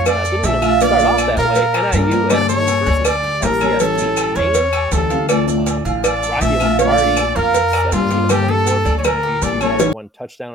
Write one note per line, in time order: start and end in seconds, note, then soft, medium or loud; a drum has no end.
0.00 0.40 F2 medium
0.00 0.24 F5 medium
0.06 0.46 D5 loud
0.06 muted nylon-string guitar stroke medium
0.06 cowbell loud
0.06 low agogo loud
0.06 claves medium
0.06 maracas medium
0.25 0.61 A4 medium
0.25 maracas medium
0.43 1.31 A#1 loud
0.43 0.61 D3 soft
0.43 0.62 A3 medium
0.43 0.62 D4 medium
0.43 0.60 F4 medium
0.43 0.84 E5 loud
0.43 cowbell medium
0.43 low timbale medium
0.43 low agogo medium
0.43 maracas medium
0.61 0.81 A3 medium
0.61 0.80 D4 medium
0.61 0.80 F4 medium
0.61 0.79 F4 medium
0.61 low agogo loud
0.61 claves medium
0.61 maracas soft
0.80 0.99 D3 medium
0.80 0.99 A#3 medium
0.80 0.99 D4 medium
0.80 1.17 F4 medium
0.80 0.98 F4 medium
0.80 1.38 D5 loud
0.80 cowbell loud
0.80 maracas medium
0.99 1.55 A#3 medium
0.99 1.56 D4 medium
0.99 1.55 F4 medium
0.99 low agogo medium
0.99 maracas medium
1.18 1.36 D5 medium
1.18 cowbell medium
1.18 low agogo loud
1.18 claves medium
1.18 maracas medium
1.37 1.89 A#2 medium
1.37 1.73 F4 medium
1.37 1.90 A#4 medium
1.37 maracas soft
1.55 muted nylon-string guitar stroke medium
1.55 cowbell loud
1.55 low agogo medium
1.55 maracas medium
1.74 2.11 D5 medium
1.74 cowbell medium
1.74 low agogo loud
1.74 claves medium
1.92 2.80 G2 medium
1.92 2.10 D3 soft
1.92 2.11 A#3 medium
1.92 2.11 D4 medium
1.92 2.10 F4 medium
1.92 2.32 A#4 loud
1.92 cowbell medium
1.92 low timbale medium
1.92 low agogo medium
1.92 maracas medium
2.11 2.29 A#3 medium
2.11 2.30 D4 medium
2.11 2.29 F4 medium
2.11 2.30 D5 medium
2.11 cowbell medium
2.11 maracas soft
2.30 2.48 D3 medium
2.30 2.48 G3 medium
2.30 2.48 A#3 medium
2.30 2.48 D4 medium
2.30 2.49 G4 medium
2.30 2.47 A4 medium
2.30 2.48 D5 loud
2.30 cowbell loud
2.30 low agogo loud
2.30 claves medium
2.30 maracas medium
2.48 3.05 G3 medium
2.48 3.04 A#3 medium
2.48 3.04 D4 medium
2.48 3.06 A4 medium
2.48 2.85 A4 medium
2.48 3.07 C#5 loud
2.48 maracas medium
2.68 cowbell medium
2.68 low agogo medium
2.68 maracas medium
2.86 3.39 D2 medium
2.86 3.23 D5 medium
2.86 low agogo medium
2.86 maracas soft
3.05 3.45 D5 loud
3.05 muted nylon-string guitar stroke medium
3.05 cowbell loud
3.05 low agogo loud
3.05 claves medium
3.05 maracas medium
3.24 3.60 G4 medium
3.42 4.30 A1 loud
3.42 3.60 G3 soft
3.42 3.60 A#3 medium
3.42 3.60 D4 medium
3.42 3.60 A4 medium
3.42 3.82 A#4 medium
3.42 cowbell medium
3.42 low timbale medium
3.42 low agogo medium
3.42 maracas medium
3.61 3.79 G3 medium
3.61 3.80 A#3 medium
3.61 3.79 C#4 medium
3.61 3.79 D4 medium
3.61 3.79 A4 medium
3.61 low agogo loud
3.61 claves medium
3.61 maracas soft
3.80 3.98 E3 medium
3.80 3.98 G3 medium
3.80 4.16 C#4 medium
3.80 3.98 C#4 medium
3.80 3.97 E4 medium
3.80 4.38 A4 loud
3.80 cowbell loud
3.80 maracas medium
3.98 4.53 G3 medium
3.98 4.54 C#4 medium
3.98 4.54 E4 medium
3.98 low agogo medium
3.98 maracas medium
4.17 4.35 G4 medium
4.17 cowbell medium
4.17 low agogo loud
4.17 claves medium
4.17 maracas medium
4.35 4.88 E2 loud
4.35 4.72 C#4 medium
4.35 4.94 C#5 medium
4.35 maracas soft
4.54 muted nylon-string guitar stroke medium
4.54 cowbell loud
4.54 low agogo medium
4.54 maracas medium
4.73 5.09 G4 medium
4.73 cowbell medium
4.73 low agogo loud
4.73 claves medium
4.91 5.80 D2 loud
4.91 5.10 E3 soft
4.91 5.10 G3 soft
4.91 5.10 C#4 medium
4.91 5.09 E4 medium
4.91 5.28 A4 medium
4.91 cowbell medium
4.91 low timbale medium
4.91 low agogo medium
4.91 maracas medium
5.10 5.28 G3 medium
5.10 5.29 C#4 medium
5.10 5.28 E4 medium
5.10 5.29 F5 medium
5.10 cowbell medium
5.10 maracas soft
5.28 5.47 D3 medium
5.28 5.47 A3 medium
5.28 5.47 D4 medium
5.28 5.46 F4 medium
5.28 5.47 A4 medium
5.28 5.47 D5 medium
5.28 cowbell loud
5.28 low agogo loud
5.28 claves medium
5.28 maracas medium
5.47 6.03 A3 medium
5.47 6.04 D4 medium
5.47 6.04 F4 medium
5.47 5.84 D5 medium
5.47 maracas medium
5.66 cowbell medium
5.66 low agogo medium
5.66 maracas medium
5.85 6.38 A1 loud
5.85 6.22 F5 medium
5.85 low agogo medium
5.85 maracas soft
6.03 6.43 D5 loud
6.03 muted nylon-string guitar stroke medium
6.03 cowbell loud
6.03 low agogo loud
6.03 claves medium
6.03 maracas medium
6.23 6.59 A4 medium
6.23 maracas medium
6.41 7.29 A#1 medium
6.41 6.59 D3 soft
6.41 6.60 A3 medium
6.41 6.59 D4 medium
6.41 6.58 F4 medium
6.41 6.79 E5 loud
6.41 cowbell medium
6.41 low agogo medium
6.41 maracas medium
6.59 6.78 A3 medium
6.59 6.78 D4 medium
6.59 6.78 F4 medium
6.59 low agogo loud
6.59 claves medium
6.59 maracas soft
6.78 6.97 D3 medium
6.78 6.97 A#3 medium
6.78 6.97 D4 medium
6.78 7.16 F4 medium
6.78 6.96 F4 medium
6.78 7.37 D5 loud
6.78 cowbell loud
6.78 maracas medium
6.97 7.54 A#3 medium
6.97 7.55 D4 medium
6.97 7.53 F4 medium
6.97 low agogo medium
6.97 maracas medium
7.17 7.35 D5 medium
7.17 cowbell medium
7.17 low agogo loud
7.17 claves medium
7.17 maracas medium
7.35 7.88 F2 loud
7.35 7.72 F4 medium
7.35 7.95 A#4 loud
7.35 maracas soft
7.54 muted nylon-string guitar stroke medium
7.54 cowbell loud
7.54 low agogo medium
7.54 maracas medium
7.73 8.09 D5 medium
7.73 cowbell medium
7.73 low agogo loud
7.73 claves medium
7.92 8.80 G2 medium
7.92 8.10 D3 soft
7.92 8.10 A#3 medium
7.92 8.11 D4 medium
7.92 8.32 F4 loud
7.92 8.09 F4 medium
7.92 cowbell medium
7.92 low timbale medium
7.92 low agogo medium
7.92 maracas medium
8.10 8.29 A#3 medium
8.10 8.29 D4 medium
8.10 8.29 F4 medium
8.10 8.29 D5 medium
8.10 cowbell medium
8.10 maracas soft
8.29 8.47 D3 medium
8.29 8.47 G3 medium
8.29 8.48 A#3 medium
8.29 8.47 D4 medium
8.29 8.48 G4 medium
8.29 8.51 G4 loud
8.29 8.46 A4 medium
8.29 cowbell loud
8.29 low agogo loud
8.29 claves medium
8.29 maracas medium
8.48 9.04 G3 medium
8.48 9.04 A#3 medium
8.48 9.04 D4 medium
8.48 9.05 A4 medium
8.48 8.85 A4 medium
8.48 8.97 A4 loud
8.67 cowbell medium
8.67 low agogo medium
8.67 maracas medium
8.85 9.38 D2 medium
8.85 9.22 D5 medium
8.85 low agogo medium
8.85 maracas soft
8.98 9.06 C#5 medium
9.04 9.45 A#4 medium
9.04 muted nylon-string guitar stroke medium
9.04 cowbell loud
9.04 low agogo loud
9.04 claves medium
9.04 maracas medium
9.23 9.60 G4 medium
9.41 9.93 A1 medium
9.41 9.60 G3 medium
9.41 9.60 A#3 medium
9.41 9.60 D4 medium
9.41 9.59 A4 medium
9.41 9.61 D5 loud
9.41 cowbell medium
9.41 low agogo medium
9.41 maracas medium
9.60 9.79 G3 medium
9.60 9.79 A#3 medium
9.60 9.79 C#4 medium
9.60 9.79 D4 medium
9.60 9.79 A4 medium
9.60 9.93 C#5 medium
9.60 low agogo loud
9.60 claves medium
9.60 maracas soft
9.79 9.93 E3 medium
9.79 9.93 G3 medium
9.79 9.93 C#4 medium
9.79 9.93 E4 medium
9.79 cowbell loud
9.79 high bongo medium
9.79 high timbale medium
9.79 maracas medium